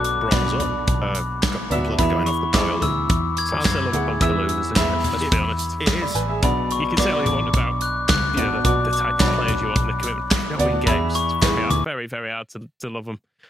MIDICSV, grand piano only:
0, 0, Header, 1, 2, 480
1, 0, Start_track
1, 0, Tempo, 555042
1, 1718, Time_signature, 4, 2, 24, 8
1, 10244, End_track
2, 0, Start_track
2, 0, Title_t, "Grand piano"
2, 0, Program_c, 0, 0
2, 0, Control_c, 0, 64, 127
2, 0, Note_on_c, 0, 47, 62
2, 0, Note_on_c, 0, 59, 63
2, 0, Note_on_c, 0, 62, 60
2, 0, Note_on_c, 0, 66, 65
2, 0, Note_on_c, 0, 69, 74
2, 0, Note_on_c, 0, 74, 61
2, 204, Note_off_c, 0, 59, 0
2, 206, Note_off_c, 0, 62, 0
2, 210, Note_off_c, 0, 66, 0
2, 211, Note_off_c, 0, 69, 0
2, 271, Note_on_c, 0, 59, 64
2, 276, Note_on_c, 0, 62, 59
2, 280, Note_on_c, 0, 66, 58
2, 285, Note_off_c, 0, 74, 0
2, 285, Note_on_c, 0, 74, 72
2, 484, Note_off_c, 0, 47, 0
2, 1093, Note_off_c, 0, 59, 0
2, 1095, Note_off_c, 0, 62, 0
2, 1097, Note_off_c, 0, 66, 0
2, 1100, Note_off_c, 0, 74, 0
2, 1471, Note_on_c, 0, 59, 70
2, 1476, Note_on_c, 0, 62, 66
2, 1480, Note_on_c, 0, 66, 68
2, 1487, Note_on_c, 0, 76, 81
2, 1679, Note_off_c, 0, 59, 0
2, 1682, Note_off_c, 0, 62, 0
2, 1684, Note_off_c, 0, 66, 0
2, 1687, Note_off_c, 0, 76, 0
2, 1712, Note_on_c, 0, 59, 60
2, 1715, Note_on_c, 0, 64, 58
2, 1719, Note_on_c, 0, 52, 64
2, 1722, Note_on_c, 0, 68, 60
2, 1728, Note_on_c, 0, 76, 81
2, 1730, Control_c, 0, 64, 0
2, 1896, Control_c, 0, 64, 127
2, 2125, Note_off_c, 0, 59, 0
2, 2126, Note_off_c, 0, 64, 0
2, 2129, Note_off_c, 0, 68, 0
2, 2133, Note_off_c, 0, 76, 0
2, 2193, Note_on_c, 0, 59, 65
2, 2197, Note_on_c, 0, 64, 60
2, 2201, Note_on_c, 0, 68, 63
2, 2206, Note_on_c, 0, 76, 71
2, 2404, Note_off_c, 0, 52, 0
2, 3014, Note_off_c, 0, 59, 0
2, 3016, Note_off_c, 0, 64, 0
2, 3018, Note_off_c, 0, 68, 0
2, 3021, Note_off_c, 0, 76, 0
2, 3392, Note_on_c, 0, 59, 53
2, 3397, Note_on_c, 0, 64, 54
2, 3402, Note_on_c, 0, 68, 52
2, 3406, Note_on_c, 0, 78, 71
2, 3600, Note_off_c, 0, 59, 0
2, 3602, Note_off_c, 0, 64, 0
2, 3605, Note_off_c, 0, 68, 0
2, 3607, Note_off_c, 0, 78, 0
2, 3638, Note_on_c, 0, 59, 63
2, 3641, Note_on_c, 0, 64, 60
2, 3644, Note_on_c, 0, 52, 59
2, 3648, Note_on_c, 0, 68, 56
2, 3653, Note_on_c, 0, 76, 73
2, 4047, Note_off_c, 0, 59, 0
2, 4049, Note_off_c, 0, 64, 0
2, 4052, Note_off_c, 0, 68, 0
2, 4055, Note_off_c, 0, 76, 0
2, 4115, Note_on_c, 0, 59, 59
2, 4119, Note_on_c, 0, 64, 59
2, 4125, Note_on_c, 0, 68, 56
2, 4128, Note_on_c, 0, 76, 73
2, 4327, Note_off_c, 0, 52, 0
2, 4935, Note_off_c, 0, 59, 0
2, 4937, Note_off_c, 0, 64, 0
2, 4940, Note_off_c, 0, 68, 0
2, 4942, Note_off_c, 0, 76, 0
2, 5201, Note_on_c, 0, 83, 55
2, 5207, Note_on_c, 0, 74, 46
2, 5314, Note_off_c, 0, 83, 0
2, 5317, Note_off_c, 0, 74, 0
2, 5318, Note_on_c, 0, 80, 63
2, 5323, Note_on_c, 0, 71, 53
2, 5433, Note_off_c, 0, 80, 0
2, 5435, Note_off_c, 0, 71, 0
2, 5443, Note_on_c, 0, 76, 53
2, 5447, Note_on_c, 0, 68, 45
2, 5556, Note_on_c, 0, 59, 64
2, 5560, Note_on_c, 0, 62, 62
2, 5561, Note_on_c, 0, 47, 60
2, 5565, Note_on_c, 0, 66, 60
2, 5568, Control_c, 0, 64, 0
2, 5570, Note_on_c, 0, 74, 79
2, 5669, Note_off_c, 0, 76, 0
2, 5671, Note_off_c, 0, 68, 0
2, 5725, Control_c, 0, 64, 127
2, 5967, Note_off_c, 0, 59, 0
2, 5968, Note_off_c, 0, 62, 0
2, 5971, Note_off_c, 0, 66, 0
2, 5974, Note_off_c, 0, 74, 0
2, 6034, Note_on_c, 0, 59, 64
2, 6039, Note_on_c, 0, 62, 58
2, 6043, Note_on_c, 0, 66, 55
2, 6050, Note_on_c, 0, 74, 79
2, 6245, Note_off_c, 0, 47, 0
2, 6855, Note_off_c, 0, 59, 0
2, 6857, Note_off_c, 0, 62, 0
2, 6859, Note_off_c, 0, 66, 0
2, 6862, Note_off_c, 0, 74, 0
2, 7236, Note_on_c, 0, 59, 62
2, 7241, Note_on_c, 0, 62, 53
2, 7244, Note_on_c, 0, 66, 53
2, 7250, Note_on_c, 0, 74, 61
2, 7442, Note_off_c, 0, 59, 0
2, 7444, Note_off_c, 0, 62, 0
2, 7446, Note_off_c, 0, 66, 0
2, 7449, Note_off_c, 0, 74, 0
2, 7476, Note_on_c, 0, 59, 67
2, 7481, Note_on_c, 0, 62, 58
2, 7484, Note_on_c, 0, 47, 54
2, 7486, Note_on_c, 0, 66, 60
2, 7491, Note_on_c, 0, 74, 70
2, 7887, Note_off_c, 0, 59, 0
2, 7889, Note_off_c, 0, 62, 0
2, 7892, Note_off_c, 0, 66, 0
2, 7894, Note_off_c, 0, 74, 0
2, 7952, Note_on_c, 0, 59, 61
2, 7956, Note_on_c, 0, 62, 60
2, 7962, Note_on_c, 0, 66, 57
2, 7968, Note_on_c, 0, 73, 56
2, 8019, Note_off_c, 0, 73, 0
2, 8024, Note_on_c, 0, 74, 77
2, 8167, Note_off_c, 0, 47, 0
2, 8773, Note_off_c, 0, 59, 0
2, 8776, Note_off_c, 0, 62, 0
2, 8778, Note_off_c, 0, 66, 0
2, 8809, Note_off_c, 0, 74, 0
2, 9153, Note_on_c, 0, 59, 79
2, 9158, Note_on_c, 0, 62, 72
2, 9164, Note_on_c, 0, 66, 65
2, 9170, Note_on_c, 0, 74, 83
2, 9360, Note_off_c, 0, 59, 0
2, 9363, Note_off_c, 0, 62, 0
2, 9366, Note_off_c, 0, 66, 0
2, 9369, Note_off_c, 0, 74, 0
2, 9393, Note_on_c, 0, 59, 69
2, 9397, Note_on_c, 0, 64, 64
2, 9400, Note_on_c, 0, 52, 65
2, 9403, Note_on_c, 0, 68, 70
2, 9407, Note_on_c, 0, 76, 77
2, 9409, Control_c, 0, 64, 0
2, 9537, Control_c, 0, 64, 127
2, 9805, Note_off_c, 0, 59, 0
2, 9807, Note_off_c, 0, 64, 0
2, 9810, Note_off_c, 0, 68, 0
2, 9812, Note_off_c, 0, 76, 0
2, 9873, Note_on_c, 0, 59, 69
2, 9876, Note_on_c, 0, 64, 67
2, 9881, Note_on_c, 0, 68, 63
2, 9887, Note_on_c, 0, 71, 76
2, 10085, Note_off_c, 0, 52, 0
2, 10244, Note_off_c, 0, 59, 0
2, 10244, Note_off_c, 0, 64, 0
2, 10244, Note_off_c, 0, 68, 0
2, 10244, Note_off_c, 0, 71, 0
2, 10244, End_track
0, 0, End_of_file